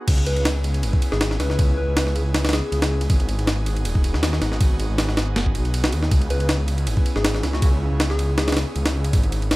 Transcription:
0.07 detuned saw bass C#2, analog synth pad B3 C#4 E4 G#4, kick, crash, ride
0.18 ride
0.26 soft synth lead B4, ride
0.36 ride
0.45 snare, ride
0.64 ride
0.74 ride
0.83 detuned saw bass G#1, ride
0.93 kick
1.02 ride
1.12 detuned saw bass G#1, soft synth lead G#4, snare
1.21 snare, ride
1.31 snare
1.40 detuned saw bass C#2, soft synth lead B4, snare, ride
1.50 detuned saw bass C#2, snare
1.59 kick, ride
1.77 soft synth lead B4
1.88 detuned saw bass C#2
1.97 snare, ride
2.07 snare
2.16 ride
2.34 snare, ride
2.45 snare, ride
2.49 snare, ride
2.53 soft synth lead G#4, snare, ride
2.72 detuned saw bass C#2, ride
2.82 snare, ride
3.01 ride
3.10 detuned saw bass G#1, analog synth pad D#4 F#4, kick, ride
3.20 ride
3.29 ride
3.39 ride
3.47 snare, ride
3.66 ride
3.76 ride
3.85 detuned saw bass D#1, ride
3.95 kick
4.04 ride
4.14 detuned saw bass D#2, snare
4.23 snare, ride
4.33 snare
4.42 detuned saw bass G#1, snare, ride
4.52 detuned saw bass G#1, snare
4.61 kick, ride
4.80 ride
4.90 detuned saw bass G#1
4.98 snare, ride
5.09 snare
5.17 snare, ride
5.36 detuned saw bass F#1, snare, ride
5.46 kick
5.55 detuned saw bass B1, ride
5.65 ride
5.74 ride
5.84 snare
5.92 detuned saw bass D#2, ride
6.03 snare
6.11 detuned saw bass C#2, analog synth pad C#4 E4, kick, ride
6.21 ride
6.30 soft synth lead B4, ride
6.40 ride
6.49 snare, ride
6.68 ride
6.78 ride
6.87 detuned saw bass G#1, ride
6.97 kick
7.06 ride
7.16 detuned saw bass G#1, soft synth lead G#4, snare
7.25 snare, ride
7.35 snare
7.43 detuned saw bass C#2, snare, ride
7.53 detuned saw bass C#2, soft synth lead F#4, snare
7.62 soft synth lead F#4, kick, ride
7.91 detuned saw bass C#2
8.00 snare, ride
8.10 soft synth lead G#4, snare
8.19 ride
8.38 soft synth lead G#4, snare, ride
8.48 snare, ride
8.52 snare, ride
8.57 snare, ride
8.76 detuned saw bass C#2, ride
8.86 snare, ride
9.04 ride
9.13 detuned saw bass G#1, analog synth pad B3 D#4 F#4 G#4, kick, ride
9.23 ride
9.32 ride
9.42 ride
9.51 snare, ride

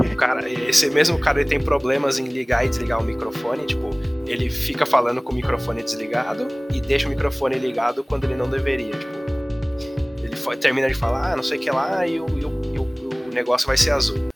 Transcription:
Already playing: fingered electric bass A1, vibraphone C4 E4 G4 B4
0.07 closed hi-hat
0.21 closed hi-hat
0.41 closed hi-hat
0.55 vibraphone C4 E4 G4 B4, snare, closed hi-hat
0.76 closed hi-hat
0.91 closed hi-hat
1.12 fingered electric bass G1, kick, closed hi-hat
1.25 closed hi-hat
1.47 closed hi-hat
1.60 kick, closed hi-hat
1.80 closed hi-hat
1.95 snare, closed hi-hat
2.16 closed hi-hat
2.30 closed hi-hat
2.51 fingered electric bass G#1, closed hi-hat
2.62 fingered electric bass A1, vibraphone C4 E4 G4 B4, kick, closed hi-hat
2.86 closed hi-hat
2.99 kick, closed hi-hat
3.20 closed hi-hat
3.34 vibraphone C4 E4 G4 B4, snare, closed hi-hat
3.55 closed hi-hat
3.69 kick, closed hi-hat
3.91 fingered electric bass G1, closed hi-hat
4.04 kick, closed hi-hat
4.26 closed hi-hat
4.39 fingered electric bass A1, kick, closed hi-hat
4.59 closed hi-hat
4.73 snare, closed hi-hat
4.95 closed hi-hat
5.09 closed hi-hat
5.30 fingered electric bass A#1, closed hi-hat
5.42 fingered electric bass B1, vibraphone D4 F#4 A4 C#5, kick, closed hi-hat
5.65 closed hi-hat
5.79 closed hi-hat
5.99 closed hi-hat
6.13 vibraphone D4 F#4 A4 C#5, snare, closed hi-hat
6.34 closed hi-hat
6.50 closed hi-hat
6.70 fingered electric bass A1, kick, closed hi-hat
6.83 closed hi-hat
7.06 closed hi-hat
7.18 kick, closed hi-hat
7.39 closed hi-hat
7.53 snare, closed hi-hat
7.74 closed hi-hat
7.88 closed hi-hat
8.09 fingered electric bass A#1, closed hi-hat
8.21 fingered electric bass B1, vibraphone D4 F#4 A4 C#5, kick, closed hi-hat
8.44 closed hi-hat
8.57 kick, closed hi-hat
8.79 closed hi-hat
8.91 vibraphone D4 F#4 A4 C#5, snare, closed hi-hat
9.13 closed hi-hat
9.28 kick, closed hi-hat
9.49 fingered electric bass A1, closed hi-hat
9.62 kick, closed hi-hat
9.85 closed hi-hat
9.97 fingered electric bass B1, kick, closed hi-hat
10.18 closed hi-hat
10.32 snare, closed hi-hat
10.53 closed hi-hat
10.67 closed hi-hat
10.88 fingered electric bass G#1, closed hi-hat
11.02 fingered electric bass A1, vibraphone C4 E4 G4 B4, kick, closed hi-hat
11.23 closed hi-hat
11.37 closed hi-hat
11.58 closed hi-hat
11.72 vibraphone C4 E4 G4 B4, snare, closed hi-hat
11.92 closed hi-hat
12.08 closed hi-hat
12.28 fingered electric bass G1, kick, closed hi-hat
12.41 closed hi-hat
12.64 closed hi-hat
12.76 kick, closed hi-hat
12.97 closed hi-hat
13.11 snare, closed hi-hat
13.32 closed hi-hat
13.46 closed hi-hat
13.68 fingered electric bass G#1, closed hi-hat
13.78 fingered electric bass A1, vibraphone C4 E4 G4 B4, kick, closed hi-hat
14.02 closed hi-hat
14.15 kick, closed hi-hat

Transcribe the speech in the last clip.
O cara, esse mesmo cara ele tem problemas em ligar e desligar o microfone. Tipo, ele fica falando com o microfone desligado e deixa o microfone ligado quando ele não deveria. Tipo, ele termina de falar, ah, não sei o que lá, e o, e o, e o, o negócio vai ser azul.